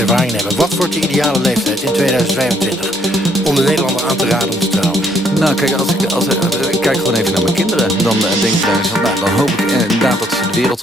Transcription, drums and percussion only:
0.08 closed hi-hat
0.18 closed hi-hat
0.29 closed hi-hat
0.39 closed hi-hat
0.50 closed hi-hat
0.60 closed hi-hat
0.72 closed hi-hat
0.81 closed hi-hat
0.93 closed hi-hat
1.03 closed hi-hat
1.14 closed hi-hat
1.24 closed hi-hat
1.35 closed hi-hat
1.45 closed hi-hat
1.56 closed hi-hat
1.66 closed hi-hat
1.77 closed hi-hat
1.87 closed hi-hat
1.98 closed hi-hat
2.08 closed hi-hat
2.20 closed hi-hat
2.29 closed hi-hat
2.41 closed hi-hat
2.51 closed hi-hat
2.62 closed hi-hat
2.72 closed hi-hat
2.83 closed hi-hat
2.93 closed hi-hat
3.04 closed hi-hat
3.14 closed hi-hat
3.25 closed hi-hat
3.35 closed hi-hat
3.46 closed hi-hat
3.56 closed hi-hat
3.67 closed hi-hat
3.77 closed hi-hat
3.89 closed hi-hat
3.99 closed hi-hat
4.10 closed hi-hat
4.20 closed hi-hat
4.31 closed hi-hat
4.41 closed hi-hat
4.52 closed hi-hat
4.62 closed hi-hat
4.73 closed hi-hat
4.83 closed hi-hat
4.94 closed hi-hat
5.04 closed hi-hat
5.15 closed hi-hat
5.25 closed hi-hat
5.37 closed hi-hat
5.46 closed hi-hat
5.58 closed hi-hat
5.68 closed hi-hat
5.79 closed hi-hat
5.89 closed hi-hat
6.00 closed hi-hat
6.10 closed hi-hat
6.21 closed hi-hat
6.31 closed hi-hat
6.42 closed hi-hat
6.52 closed hi-hat
6.63 closed hi-hat
6.73 closed hi-hat
6.84 closed hi-hat
6.94 closed hi-hat
7.06 closed hi-hat
7.16 closed hi-hat
7.27 closed hi-hat
7.37 closed hi-hat
7.48 closed hi-hat
7.58 closed hi-hat
7.69 closed hi-hat
7.79 closed hi-hat
7.90 closed hi-hat
8.00 closed hi-hat
8.11 closed hi-hat
8.21 closed hi-hat
8.32 closed hi-hat
8.42 closed hi-hat
8.53 closed hi-hat
8.63 snare, closed hi-hat
8.75 closed hi-hat
8.84 open hi-hat
8.96 closed hi-hat
9.06 snare, closed hi-hat
9.17 closed hi-hat
9.27 open hi-hat
9.38 closed hi-hat
9.48 snare, closed hi-hat
9.59 closed hi-hat
9.69 open hi-hat
9.80 closed hi-hat
9.90 snare, closed hi-hat
10.01 cross-stick, closed hi-hat
10.11 open hi-hat
10.22 closed hi-hat
10.32 snare, closed hi-hat
10.43 closed hi-hat
10.53 open hi-hat
10.65 closed hi-hat

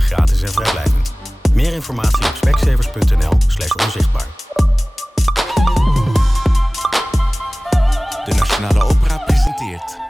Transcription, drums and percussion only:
0.08 closed hi-hat
0.18 kick
0.27 closed hi-hat
0.47 closed hi-hat, open hi-hat
0.54 closed hi-hat
0.58 high woodblock
0.67 clap, closed hi-hat
0.86 kick, closed hi-hat
1.06 closed hi-hat
1.25 closed hi-hat
1.45 kick, closed hi-hat
1.65 closed hi-hat
1.84 closed hi-hat
2.04 kick, closed hi-hat, open hi-hat
2.10 closed hi-hat, high woodblock
2.24 clap, closed hi-hat
2.43 kick, closed hi-hat
2.54 high woodblock
2.63 kick, closed hi-hat
2.82 closed hi-hat
3.02 kick, closed hi-hat
3.22 closed hi-hat
3.32 kick
3.41 closed hi-hat
3.61 closed hi-hat, open hi-hat
3.67 closed hi-hat, high woodblock
3.80 clap, closed hi-hat
4.00 kick, closed hi-hat
4.20 closed hi-hat
4.39 closed hi-hat
4.59 kick, closed hi-hat
4.78 closed hi-hat
4.98 closed hi-hat
5.18 kick, closed hi-hat, open hi-hat
5.24 closed hi-hat, high woodblock
5.37 clap, closed hi-hat
5.48 clap
5.57 kick, closed hi-hat, high tom
5.67 high woodblock
5.76 kick, closed hi-hat, mid tom
5.87 mid tom
5.96 closed hi-hat, mid tom
6.07 mid tom
6.16 kick, closed hi-hat, crash
6.35 closed hi-hat
6.46 kick
6.55 closed hi-hat
6.74 closed hi-hat, open hi-hat
6.81 closed hi-hat
6.85 high woodblock
6.94 clap, closed hi-hat
7.14 kick, closed hi-hat
7.33 closed hi-hat
7.53 closed hi-hat
7.72 kick, closed hi-hat
7.92 closed hi-hat
8.12 closed hi-hat
8.31 kick, closed hi-hat, open hi-hat
8.38 closed hi-hat, high woodblock
8.51 clap, closed hi-hat
8.71 kick, closed hi-hat
8.81 high woodblock
8.90 kick, closed hi-hat
9.10 closed hi-hat
9.29 kick, closed hi-hat

